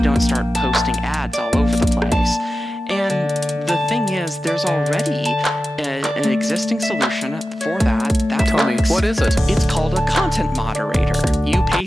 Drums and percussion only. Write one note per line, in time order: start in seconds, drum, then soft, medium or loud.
0.16 kick medium
0.16 closed hi-hat medium
0.22 closed hi-hat medium
0.29 closed hi-hat medium
0.35 closed hi-hat medium
0.55 closed hi-hat medium
0.75 clap loud
0.75 closed hi-hat medium
0.94 closed hi-hat medium
1.14 closed hi-hat medium
1.33 closed hi-hat medium
1.53 kick loud
1.53 closed hi-hat loud
1.73 closed hi-hat medium
1.73 open hi-hat medium
1.77 closed hi-hat medium
1.82 kick loud
1.82 closed hi-hat medium
1.87 closed hi-hat medium
1.92 closed hi-hat medium
2.02 cross-stick loud
2.12 kick loud
2.12 closed hi-hat medium
3.10 closed hi-hat medium
3.29 closed hi-hat soft
3.36 closed hi-hat medium
3.42 closed hi-hat medium
3.49 closed hi-hat medium
3.69 closed hi-hat medium
3.88 closed hi-hat medium
4.08 closed hi-hat medium
4.27 closed hi-hat medium
4.47 closed hi-hat medium
4.67 closed hi-hat medium
4.86 closed hi-hat soft
4.93 closed hi-hat medium
4.99 closed hi-hat medium
5.06 closed hi-hat medium
5.25 closed hi-hat medium
5.45 clap loud
5.45 closed hi-hat medium
5.64 closed hi-hat medium
5.84 closed hi-hat medium
6.04 clap medium
6.04 closed hi-hat medium
6.23 closed hi-hat medium
6.43 closed hi-hat soft
6.50 closed hi-hat medium
6.56 closed hi-hat medium
6.63 closed hi-hat medium
6.82 closed hi-hat medium
7.02 clap loud
7.02 closed hi-hat medium
7.21 closed hi-hat medium
7.41 closed hi-hat medium
7.61 closed hi-hat medium
7.80 kick loud
7.80 closed hi-hat medium
8.00 closed hi-hat medium
8.05 closed hi-hat medium
8.10 kick medium
8.10 closed hi-hat medium
8.15 closed hi-hat medium
8.20 closed hi-hat medium
8.39 kick medium
8.39 closed hi-hat medium
8.59 clap loud
8.59 closed hi-hat medium
8.78 kick loud
8.78 closed hi-hat medium
8.98 kick medium
8.98 closed hi-hat medium
9.18 kick medium
9.18 closed hi-hat soft
9.24 kick medium
9.24 closed hi-hat medium
9.31 closed hi-hat medium
9.37 kick loud
9.37 closed hi-hat medium
9.37 crash loud
9.57 kick medium
9.57 closed hi-hat soft
9.64 closed hi-hat medium
9.70 closed hi-hat medium
9.77 closed hi-hat medium
9.96 closed hi-hat medium
10.16 clap loud
10.16 closed hi-hat medium
10.35 closed hi-hat medium
10.55 closed hi-hat medium
10.75 closed hi-hat medium
10.94 kick loud
10.94 closed hi-hat medium
11.14 closed hi-hat medium
11.14 open hi-hat medium
11.21 kick medium
11.21 closed hi-hat medium
11.27 closed hi-hat medium
11.34 closed hi-hat medium
11.53 kick loud
11.53 closed hi-hat medium
11.73 clap loud
11.73 closed hi-hat medium